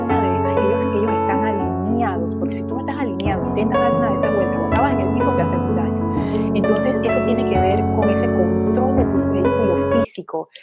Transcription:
0.00 0.10 F#2 medium
0.00 0.12 C#3 soft
0.00 0.12 G#3 medium
0.00 0.12 C#4 medium
0.00 0.12 F4 medium
0.00 0.12 G#4 medium
0.00 0.09 A4 medium
0.00 0.12 C#5 medium
0.00 0.12 F5 medium
0.09 1.57 F#2 medium
0.09 0.45 A4 medium
0.33 0.73 C#3 medium
0.45 0.57 C#5 medium
0.57 0.98 A3 medium
0.57 1.08 B4 loud
0.82 1.23 C#4 medium
1.08 1.50 E4 medium
1.08 1.60 A4 medium
1.33 1.76 C#4 soft
1.59 3.20 F#2 medium
1.59 2.98 F#4 medium
1.88 2.32 C#3 soft
2.15 2.60 A3 soft
2.43 2.87 C#4 soft
2.71 3.14 E4 soft
2.99 3.25 C#4 soft
3.25 4.67 F#1 medium
3.25 4.68 F#2 medium
3.42 3.67 B3 medium
3.59 3.84 A3 medium
3.74 4.00 B3 medium
3.74 4.22 C#5 loud
3.91 4.16 E3 medium
4.07 4.33 B3 medium
4.23 4.49 A3 medium
4.23 4.71 D5 medium
4.40 4.65 B3 medium
4.56 4.81 E4 medium
4.72 6.13 F#1 medium
4.72 6.13 F#2 medium
4.72 5.20 E5 loud
4.89 5.14 B3 medium
5.06 5.31 A3 soft
5.20 5.46 B3 medium
5.20 5.92 B4 medium
5.37 5.62 E3 medium
5.53 5.78 B3 medium
5.69 5.94 A3 medium
5.85 6.10 B3 medium
6.01 6.17 E4 medium
6.16 7.52 F#1 medium
6.16 7.53 F#2 medium
6.33 6.58 A3 medium
6.49 6.73 F#3 soft
6.64 6.88 A3 medium
6.64 7.09 D5 loud
6.79 7.03 F#3 medium
6.94 7.19 A3 medium
7.09 7.34 F#3 medium
7.09 7.56 E5 loud
7.25 7.50 A3 medium
7.41 7.66 F#4 medium
7.54 8.93 F#1 medium
7.54 8.94 F#2 medium
7.54 8.03 F#5 medium
7.72 7.97 A3 medium
7.88 8.13 F#3 medium
8.02 8.29 A3 medium
8.02 8.74 D5 medium
8.19 8.45 F#3 medium
8.35 8.61 A3 medium
8.51 8.76 F#3 medium
8.67 8.92 A3 medium
8.83 8.99 F#4 medium
8.97 10.05 F#1 medium
8.97 10.05 F#2 medium
9.14 9.39 C#4 medium
9.30 9.55 G#3 medium
9.45 9.71 C#4 medium
9.45 9.92 B4 loud
9.62 9.87 C#3 medium
9.78 10.02 C#4 medium
9.91 10.05 G#3 medium
9.91 10.05 C#5 medium

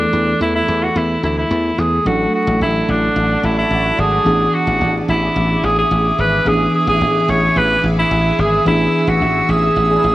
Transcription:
0.00 2.01 E3 medium
0.00 2.02 A3 medium
0.00 2.02 B3 medium
0.00 0.37 D4 medium
0.00 2.06 A4 medium
0.13 0.33 E2 loud
0.41 0.61 E2 medium
0.41 0.54 E4 medium
0.55 0.84 E4 medium
0.68 0.88 E2 loud
0.83 0.98 F#4 medium
0.96 1.15 E2 loud
0.96 1.24 E4 medium
1.23 1.43 D2 medium
1.23 1.37 E4 medium
1.38 1.81 E4 medium
1.51 1.71 E2 medium
1.78 1.98 E2 medium
1.78 2.08 G#4 medium
2.05 2.26 A1 loud
2.05 4.21 F#3 medium
2.05 4.22 A3 medium
2.05 4.22 D4 medium
2.05 4.24 F#4 medium
2.05 2.34 F#4 medium
2.05 4.23 A4 medium
2.05 4.24 D5 medium
2.05 4.24 A5 medium
2.34 2.59 F#4 medium
2.47 2.57 A1 loud
2.61 2.81 A1 medium
2.61 2.91 E4 medium
2.88 3.08 A1 medium
2.88 3.46 D4 medium
3.16 3.36 A1 loud
3.43 3.63 A1 medium
3.43 3.58 E4 medium
3.58 4.01 E4 medium
3.71 3.91 A1 loud
3.98 4.18 G#1 medium
3.98 4.56 G#4 loud
4.25 4.46 A1 medium
4.25 6.42 E3 medium
4.25 6.42 B3 medium
4.25 6.42 D4 medium
4.25 10.14 G#4 medium
4.25 6.43 G#4 medium
4.25 10.14 E5 medium
4.25 7.53 D6 medium
4.54 4.93 F#4 medium
4.67 4.77 A1 medium
4.81 5.01 A1 medium
5.08 5.28 A1 medium
5.08 5.66 E4 medium
5.36 5.56 A1 loud
5.63 5.83 A1 medium
5.63 5.78 G#4 medium
5.78 6.21 G#4 medium
5.91 6.11 A1 loud
6.18 6.38 G#1 medium
6.18 6.49 B4 medium
6.45 6.66 A1 medium
6.45 8.62 E3 medium
6.45 8.62 B3 medium
6.45 8.62 D4 medium
6.45 6.74 G#4 loud
6.45 8.63 G#4 medium
6.75 6.87 G#4 medium
6.87 6.97 A1 medium
6.87 7.31 G#4 loud
7.01 7.21 A1 loud
7.28 7.48 A1 medium
7.28 7.59 C#5 loud
7.56 7.76 A1 loud
7.56 7.84 B4 medium
7.56 10.14 E6 medium
7.83 8.03 A1 medium
7.99 8.41 E4 loud
8.11 8.31 A1 loud
8.38 8.58 G#1 medium
8.38 8.67 G#4 medium
8.65 8.86 A1 loud
8.65 10.14 E3 medium
8.65 10.14 B3 medium
8.65 10.14 D4 medium
8.65 9.10 E4 loud
8.65 10.14 G#4 medium
9.07 9.17 A1 medium
9.07 9.52 F#4 medium
9.21 9.41 A1 medium
9.49 9.69 A1 loud
9.49 10.14 G#4 medium
9.76 9.96 A1 loud
9.90 10.02 D4 medium
9.90 10.02 E4 medium
9.90 10.02 G#4 loud
10.04 10.14 A1 medium

